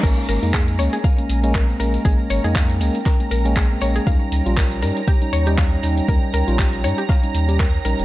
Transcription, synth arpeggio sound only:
X:1
M:4/4
L:1/16
Q:"Swing 16ths" 1/4=119
K:Bbdor
V:1 name="Synth arpeggio sound"
B z B z A z d A f z3 B z B z | A z d A f z3 B z B z A z d A | f z3 B z B z G z d G f z3 | B z B z G z d G f z3 B z B z |]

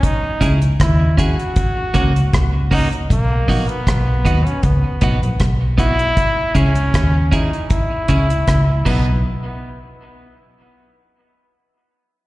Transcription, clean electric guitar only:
X:1
M:4/4
L:1/8
Q:1/4=78
K:B
V:1 name="Clean electric guitar"
z [CEG] z [CEG] z [A,CF] z [A,CF] | z [B,DF] z [B,DF] z [B,DF] z [B,DF] | z [CEG] z [CEG] z [CEG] z [F,B,D] | z8 |]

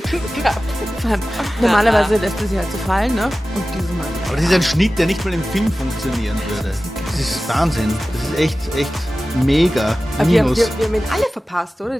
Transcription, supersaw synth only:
X:1
M:4/4
L:1/16
Q:1/4=128
K:Am
V:1 name="Supersaw synth"
[A,CEce]3 [A,CEce]4 [A,CEce] z2 [A,CEce] z2 [A,CEcg]3 | [A,CEce]3 [A,CEce]4 [A,CEce] z2 [A,CEce] z2 [A,CEcg]3 | [A,CEce]3 [A,CEce]4 [A,CEce] z2 [A,CEce] z2 [A,CEcg]3 | [A,CEce]3 [A,CEce]4 [A,CEce] z3 [A,CEce]2 [A,CEcd] [A,CEcg] z |
[A,DFdf]3 [A,DFdf]4 [A,DFdf] z2 [A,DFdf] z2 [A,DFdg]3 | [A,DFdf]3 [A,DFdf]4 [A,DFdf] z2 [A,DFdf] z2 [A,DFdg]3 |]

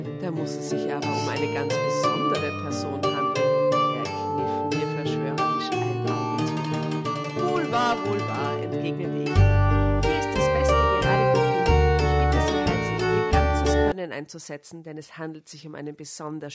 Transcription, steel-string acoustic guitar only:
X:1
M:7/8
L:1/8
Q:1/4=90
K:none
V:1 name="Steel-string acoustic guitar"
D, [A,D^F] [A,DF] A,, [A,DF] D, [A,DF] | G,, [_B,DG] [B,DG] D, [B,DG] G,, [B,DG] | _E, [_B,_EG] [B,EG] _B,, [B,EG] E, [B,EG] | D, [A,D^F] [A,DF] A,, [A,DF] D, [A,DF] |
G, [DG_B] [DGB] D, [DGB] G, [DGB] | D, [D^FA] [DFA] A, [DFA] D, [DFA] |]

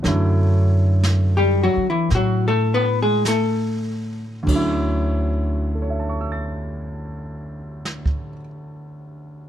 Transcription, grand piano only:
X:1
M:4/4
L:1/8
Q:"Swing" 1/4=48
K:D
V:1 name="Grand piano"
z8 | z2 [Aceac'e'a']6 |]
V:2 name="Grand piano" clef=bass
[D,F,A,CE]8 | [D,,D,F,CE]8 |]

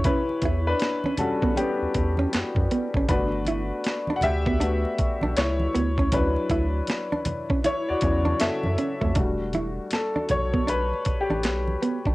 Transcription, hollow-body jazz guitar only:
X:1
M:4/4
L:1/16
Q:"Swing 16ths" 1/4=79
K:Edor
V:1 name="Hollow-body jazz guitar"
C z E z2 C z B, C z2 C z2 B, C | D z E z2 D z B, D z2 D z2 B, C | C z E z2 D z C E z2 D z2 C A, | D z E z2 D z B, D z2 D z2 B, D |]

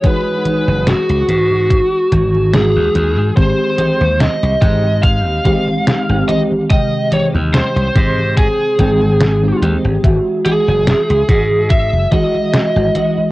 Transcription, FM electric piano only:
X:1
M:4/4
L:1/16
Q:"Swing 16ths" 1/4=72
K:Ab
V:1 name="FM electric piano" clef=bass
[=E,^G,^D^F]12 [E,G,DF]4 | [E,A,CG]8- [E,A,CG]2 [E,A,CG]3 [E,A,CG]3 | [C,E,A,g]8- [C,E,A,g]2 [E,A,Cg]3 [E,A,CG]3 | [=E,^G,^F=e]8- [E,G,Fe]2 [E,G,F^d]3 [E,G,Fd]3 |]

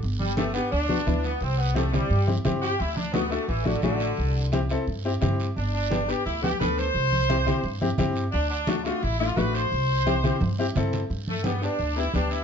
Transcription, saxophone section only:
X:1
M:4/4
L:1/8
Q:1/4=173
K:G
V:1 name="Saxophone section"
z G, A, B, D3 B, | C B, A, G,2 z2 G | E D B, A, E, D, D,2- | D,2 z6 |
D D2 G E G B c- | c4- c z3 | D D2 =F E F B c- | c4- c z3 |
z A, B, D2 E D E |]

